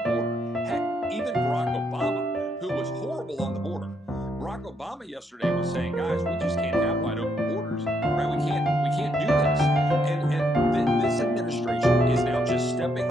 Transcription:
<<
  \new Staff \with { instrumentName = "Grand piano" } { \time 4/4 \key f \major \tempo 4 = 93 << { d''8. e''16 f''8 e''16 d''16 f''8 g''8 e''8 d''8 | d''4 c''2~ c''8 r8 | d''8 c''16 bes'16 c''16 e''16 d''16 e''16 d''8. c''16 d''8. e''16 | f''8. g''16 f''8. e''16 d''16 e''16 g''16 f''16 c''8. d''16 |
f''8 g''16 e''16 d''8. f''16 d''16 e''16 f''16 d''16 e''8 c''16 d''16 | } \\ { r1 | r1 | <c' f'>2 <c' e'>2 | <d' f'>1 |
<d' g'>2 <f' gis'>2 | } >> }
  \new Staff \with { instrumentName = "Grand piano" } { \clef bass \time 4/4 \key f \major bes,4 <d' f'>4 b,4 <d' g'>4 | <c e' g'>4 g,4 c,4 r4 | <f,, f,>8 f,8 f,8 f,8 <a,, a,>8 a,8 a,8 a,8 | <d, d>8 d8 d8 d8 <d, d>8 d8 d8 d8 |
<bes,, bes,>8 bes,8 bes,8 bes,8 <b,, b,>8 b,8 b,8 b,8 | }
>>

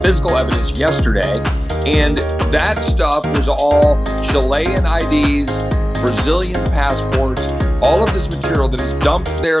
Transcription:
<<
  \new Staff \with { instrumentName = "Grand piano" } { \time 4/4 \key aes \major \tempo 4 = 127 <ees' f' aes' des'' ees''>8 <ees' f' aes' des'' ees''>8 <ees' f' aes' des'' ees''>16 r8 <ees' f' aes' des'' f''>16 r8 <ees' f' aes' des'' ees''>4 <bes ees' g' bes' f''>8 | <bes ees' g' bes' ees''>8 <bes ees' g' bes' des''>8 <bes ees' g' bes' des''>16 r8 <bes ees' g' bes' f''>16 r8. <bes ees' g' bes' f''>8 r8 <bes ees' g' bes' f''>16 | <c' ees' aes' c'' ees''>8 <c' ees' aes' c'' ees''>8 <c' ees' aes' c'' ees''>16 r8 <c' ees' aes' c'' f''>16 r8 <c' ees' aes' c'' ees''>4 <c' ees' aes' c'' f''>8 | <c' ees' aes' c'' ees''>8 <c' ees' aes' c'' ees''>8 <c' ees' aes' c'' ees''>16 r8 <c' ees' aes' c'' f''>16 r8 <c' ees' aes' c'' ees''>4 <ees' f' aes' des'' f''>8 |
<ees' f' aes' des'' ees''>8 <ees' f' aes' des'' ees''>8 <ees' f' aes' des'' ees''>16 r8 <ees' f' aes' des'' f''>16 r8 <ees' f' aes' des'' ees''>4 <bes ees' g' bes' f''>8 | }
  \new Staff \with { instrumentName = "Analog synth bass" } { \clef bass \time 4/4 \key aes \major des,8 des,8 des,8. des,8. des,4 ees,8 | ees,8 ees,8 ees,8. ees,16 r8. ees,16 r8. ees,16 | aes,,8 aes,,8 aes,,8. aes,,8. aes,,4 aes,,8 | aes,,8 aes,,8 aes,,8. aes,,8. aes,,4 des,8 |
des,8 des,8 des,8. des,8. des,4 ees,8 | }
  \new DrumStaff \with { instrumentName = "Drums" } \drummode { \time 4/4 <hh bd>8 hho16 hh16 <hc hh bd>16 hh16 hho16 hh16 <hh bd>8 hho16 hh16 <hc hh bd>8 hho16 hh16 | <hh bd>8 hho16 hh16 <hc hh bd>16 hh16 hho16 hh16 <hh bd>8 hho16 hh16 <hc hh bd>8 hho16 hh16 | <hh bd>8 hho16 hh16 <hc hh bd>16 hh16 hho16 hh16 <hh bd>8 hho16 hh16 <hc hh bd>8 hho16 hh16 | <hh bd>8 hho16 hh16 <hc hh bd>16 hh16 hho16 hh16 <hh bd>8 hho16 hh16 <hc hh bd>8 hho16 hh16 |
<hh bd>8 hho16 hh16 <hc hh bd>16 hh16 hho16 hh16 <hh bd>8 hho16 hh16 <hc hh bd>8 hho16 hh16 | }
>>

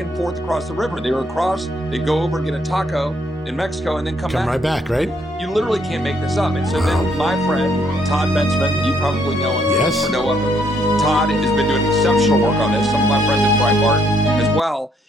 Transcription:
<<
  \new Staff \with { instrumentName = "Violin section" } { \time 12/8 \key ees \minor \tempo 4. = 51 ees''1~ ees''8 r4 f''8 | ges''4. bes''4. ees'''4. des'''4. | ces'''4. bes''4. aes''2~ aes''8 ees''8 | }
  \new Staff \with { instrumentName = "Violin section" } { \time 12/8 \key ees \minor ges'1~ ges'4~ ges'16 r16 f'8 | ges'4. bes'4. ees''4. des''4. | ces''4. bes'4. aes'2~ aes'8 ees'8 | }
  \new Staff \with { instrumentName = "Viola section" } { \clef bass \time 12/8 \key ees \minor << { ges'1~ ges'4.~ ges'16 r16 | ees'1. | ees'1. | } \\ { ges'1~ ges'4.~ ges'16 r16 | ees16 ges16 bes16 ges16 ees16 ges16 bes16 ges16 ees16 ges16 bes16 ges16 ees16 ges16 bes16 ges16 ees16 ges16 bes16 ges16 ees16 ges16 bes16 ges16 | ees16 aes16 ces'16 aes16 ees16 aes16 ces'16 aes16 ees16 aes16 ces'16 aes16 ees16 aes16 ces'16 aes16 ees16 aes16 ces'16 aes16 ees16 aes16 ces'16 aes16 | } >> }
  \new Staff \with { instrumentName = "Cello section" } { \clef bass \time 12/8 \key ees \minor ees1~ ees4.~ ees16 r16 | ges,1. | aes,1. | }
  \new Staff \with { instrumentName = "Double bass section" } { \clef bass \time 12/8 \key ees \minor ees,1~ ees,4.~ ees,16 r16 | ges,,1. | aes,,1. | }
>>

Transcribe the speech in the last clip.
and forth across the river. They were across, they'd go over, get a taco in Mexico, and then come, come back. right back, right? You literally can't make this up. And so wow. then my friend, Todd Bensman, you probably know him yes. or know of him. Todd has been doing exceptional work on this. Some of my friends at Breitbart as well,